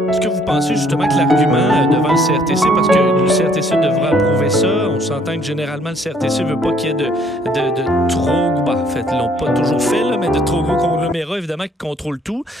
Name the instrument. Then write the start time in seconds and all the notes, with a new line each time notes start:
grand piano
Already playing: F#3 A4
0.08 E5
0.49 D3 F#5
0.70 C#3
0.91 D3
1.03 G#5
1.11 C#3
1.30 D#3 A4 F#5
1.50 B2
1.70 C#3 A5
1.90 D#3
2.09 E3 B5
2.50 F#3
2.62 C#6
2.69 G#3
2.89 F#3 A4 C#5
3.30 D5
3.71 E3 E5
4.11 G#2 B4
4.54 A2 C#4 E4 A4
6.14 D4
6.21 A2 C4
6.62 E4 A4 E5 A5
7.03 F4
7.46 A4 E5 A5
7.59 G4
7.86 F2 F4
8.27 D4 C5 F5 A5
8.66 C4
9.07 C5 F5 A5
9.46 B2 D4
9.86 F4 B4 F5 B5
10.27 D2 G4
10.68 F4 B4 F5 B5
11.09 E4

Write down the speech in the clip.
Est-ce que vous pensez justement que l'argument euh, devant le CRTC, parce que le CRTC devra approuver ça, on s'entend que généralement le CRTC veut pas qu'il y ait de, de, de trop, bah, en fait, l'ont pas toujours fait, là, mais de trop gros conglomérats, évidemment, qui contrôlent tout.